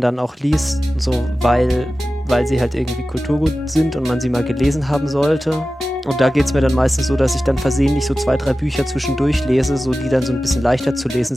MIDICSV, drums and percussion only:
0, 0, Header, 1, 2, 480
1, 0, Start_track
1, 0, Key_signature, -5, "major"
1, 0, Tempo, 586510
1, 435, Time_signature, 5, 2, 24, 8
1, 9232, End_track
2, 0, Start_track
2, 0, Title_t, "Drums"
2, 431, Note_on_c, 9, 42, 59
2, 434, Note_on_c, 9, 36, 77
2, 513, Note_off_c, 9, 42, 0
2, 515, Note_off_c, 9, 36, 0
2, 675, Note_on_c, 9, 42, 46
2, 757, Note_off_c, 9, 42, 0
2, 916, Note_on_c, 9, 42, 55
2, 998, Note_off_c, 9, 42, 0
2, 1156, Note_on_c, 9, 42, 47
2, 1238, Note_off_c, 9, 42, 0
2, 1393, Note_on_c, 9, 42, 63
2, 1395, Note_on_c, 9, 36, 72
2, 1475, Note_off_c, 9, 42, 0
2, 1477, Note_off_c, 9, 36, 0
2, 1636, Note_on_c, 9, 42, 48
2, 1718, Note_off_c, 9, 42, 0
2, 1877, Note_on_c, 9, 42, 54
2, 1959, Note_off_c, 9, 42, 0
2, 2111, Note_on_c, 9, 42, 36
2, 2193, Note_off_c, 9, 42, 0
2, 2354, Note_on_c, 9, 42, 64
2, 2435, Note_off_c, 9, 42, 0
2, 2594, Note_on_c, 9, 42, 42
2, 2675, Note_off_c, 9, 42, 0
2, 2833, Note_on_c, 9, 36, 89
2, 2834, Note_on_c, 9, 42, 62
2, 2915, Note_off_c, 9, 36, 0
2, 2916, Note_off_c, 9, 42, 0
2, 3075, Note_on_c, 9, 42, 45
2, 3156, Note_off_c, 9, 42, 0
2, 3316, Note_on_c, 9, 42, 59
2, 3397, Note_off_c, 9, 42, 0
2, 3556, Note_on_c, 9, 42, 43
2, 3638, Note_off_c, 9, 42, 0
2, 3794, Note_on_c, 9, 36, 71
2, 3798, Note_on_c, 9, 42, 55
2, 3876, Note_off_c, 9, 36, 0
2, 3879, Note_off_c, 9, 42, 0
2, 4037, Note_on_c, 9, 42, 40
2, 4119, Note_off_c, 9, 42, 0
2, 4278, Note_on_c, 9, 42, 57
2, 4360, Note_off_c, 9, 42, 0
2, 4516, Note_on_c, 9, 42, 39
2, 4598, Note_off_c, 9, 42, 0
2, 4755, Note_on_c, 9, 42, 67
2, 4837, Note_off_c, 9, 42, 0
2, 5000, Note_on_c, 9, 42, 41
2, 5082, Note_off_c, 9, 42, 0
2, 5235, Note_on_c, 9, 42, 65
2, 5236, Note_on_c, 9, 36, 79
2, 5317, Note_off_c, 9, 42, 0
2, 5318, Note_off_c, 9, 36, 0
2, 5475, Note_on_c, 9, 42, 51
2, 5557, Note_off_c, 9, 42, 0
2, 5717, Note_on_c, 9, 42, 58
2, 5799, Note_off_c, 9, 42, 0
2, 5958, Note_on_c, 9, 42, 49
2, 6040, Note_off_c, 9, 42, 0
2, 6200, Note_on_c, 9, 36, 77
2, 6202, Note_on_c, 9, 42, 65
2, 6282, Note_off_c, 9, 36, 0
2, 6284, Note_off_c, 9, 42, 0
2, 6446, Note_on_c, 9, 42, 44
2, 6528, Note_off_c, 9, 42, 0
2, 6686, Note_on_c, 9, 42, 54
2, 6768, Note_off_c, 9, 42, 0
2, 6924, Note_on_c, 9, 42, 37
2, 7006, Note_off_c, 9, 42, 0
2, 7166, Note_on_c, 9, 42, 66
2, 7248, Note_off_c, 9, 42, 0
2, 7407, Note_on_c, 9, 42, 43
2, 7489, Note_off_c, 9, 42, 0
2, 7643, Note_on_c, 9, 36, 85
2, 7648, Note_on_c, 9, 42, 64
2, 7725, Note_off_c, 9, 36, 0
2, 7730, Note_off_c, 9, 42, 0
2, 7882, Note_on_c, 9, 36, 61
2, 7885, Note_on_c, 9, 42, 49
2, 7964, Note_off_c, 9, 36, 0
2, 7967, Note_off_c, 9, 42, 0
2, 8125, Note_on_c, 9, 42, 55
2, 8207, Note_off_c, 9, 42, 0
2, 8362, Note_on_c, 9, 42, 41
2, 8443, Note_off_c, 9, 42, 0
2, 8601, Note_on_c, 9, 36, 75
2, 8601, Note_on_c, 9, 42, 66
2, 8683, Note_off_c, 9, 36, 0
2, 8683, Note_off_c, 9, 42, 0
2, 8843, Note_on_c, 9, 42, 43
2, 8925, Note_off_c, 9, 42, 0
2, 9084, Note_on_c, 9, 42, 55
2, 9166, Note_off_c, 9, 42, 0
2, 9232, End_track
0, 0, End_of_file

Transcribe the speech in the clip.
dann auch liest, so weil, weil sie halt irgendwie Kulturgut sind und man sie mal gelesen haben sollte. Und da geht es mir dann meistens so, dass ich dann versehentlich so zwei, drei Bücher zwischendurch lese, so die dann so ein bisschen leichter zu lesen